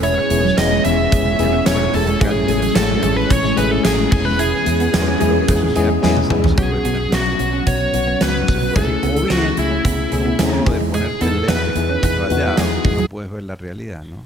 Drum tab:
CC |----------------|--------------x-|----------------|----------------|
HH |x-x-x-x-x-x-x-ox|x-xxx-x-x-x-x---|x-xxx-x-x-x-----|x-x-x-x-x-x-x-o-|
TB |----x-------x---|----x-------x---|----x-----------|----------------|
SD |----o-------o---|----o-------o---|----o-------o---|----o-------o---|
T1 |----------------|----------------|-------------o--|----------------|
T2 |----------------|----------------|--------------o-|----------------|
FT |----------------|----------------|---------------o|----------------|
BD |--------o-------|o-------o-----o-|--------o-------|o-------o-----o-|

CC |----------------|----------------|
HH |x-xxx-x-x-x-x-o-|x-x-x-x-x-x-x-ox|
TB |----------------|----------------|
SD |----o-------o---|----o-------o---|
T1 |----------------|----------------|
T2 |----------------|----------------|
FT |----------------|----------------|
BD |o-------o-----o-|--------o-----o-|